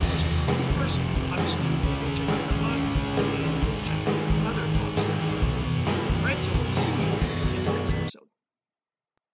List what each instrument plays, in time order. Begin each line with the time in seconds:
0.03 picked electric bass F1, distorted electric guitar F2 C3 F3, kick, crash
0.26 distorted electric guitar F2 C3 F3
0.37 picked electric bass F2
0.48 distorted electric guitar F2 C3 F3, snare, open hi-hat
0.70 picked electric bass F1, distorted electric guitar F2 C3 F3, kick
0.93 distorted electric guitar F2 C3 F3, open hi-hat
1.05 picked electric bass F1
1.15 distorted electric guitar F2 C3 F3, kick
1.38 picked electric bass F2, distorted electric guitar F2 C3 F3, snare, open hi-hat
1.61 distorted electric guitar F2 C3 F3
1.72 picked electric bass C2
1.83 picked electric bass C#2, distorted electric guitar C#3 G#3 C#4, kick, open hi-hat
2.06 distorted electric guitar C#3 G#3 C#4
2.17 picked electric bass G#1
2.28 distorted electric guitar C#3 G#3 C#4, snare, open hi-hat
2.51 picked electric bass G#1, distorted electric guitar C#3 G#3 C#4, kick
2.73 distorted electric guitar C#3 G#3 C#4, open hi-hat
2.84 picked electric bass G#1
2.95 distorted electric guitar C#3 G#3 C#4, kick
3.07 picked electric bass G#1
3.17 distorted electric guitar C#3 G#3 C#4, snare, open hi-hat
3.41 picked electric bass C2, distorted electric guitar C#3 G#3 C#4
3.62 picked electric bass G#1, distorted electric guitar G#2 D#3 G#3, kick, open hi-hat
3.85 distorted electric guitar G#2 D#3 G#3
3.97 picked electric bass G#2
4.07 distorted electric guitar G#2 D#3 G#3, snare, open hi-hat
4.30 picked electric bass G#1, distorted electric guitar G#2 D#3 G#3, kick
4.52 distorted electric guitar G#2 D#3 G#3, open hi-hat
4.64 picked electric bass G#1
4.75 distorted electric guitar G#2 D#3 G#3, kick
4.97 picked electric bass G#2, distorted electric guitar G#2 D#3 G#3, snare, open hi-hat
5.19 distorted electric guitar G#2 D#3 G#3
5.31 picked electric bass A#1
5.42 picked electric bass B1, distorted electric guitar B2 F#3 B3, kick, open hi-hat
5.65 distorted electric guitar B2 F#3 B3
5.76 picked electric bass F#2
5.87 distorted electric guitar B2 F#3 B3, snare, open hi-hat
6.10 picked electric bass F#2, distorted electric guitar B2 F#3 B3, kick
6.32 distorted electric guitar B2 F#3 B3, open hi-hat
6.43 picked electric bass F#2
6.54 distorted electric guitar B2 F#3 B3, kick
6.66 picked electric bass F#2
6.76 distorted electric guitar B2 F#3 B3, snare, open hi-hat
6.99 picked electric bass G#1, distorted electric guitar B2 F#3 B3, snare
7.10 snare
7.21 picked electric bass B1, distorted electric guitar B2 F#3 B3, kick, crash
7.33 picked electric bass F#2
7.44 distorted electric guitar B2 F#3 B3, kick, open hi-hat
7.66 distorted electric guitar B2 F#3 B3, snare, open hi-hat
7.89 distorted electric guitar B2 F#3 B3, kick, open hi-hat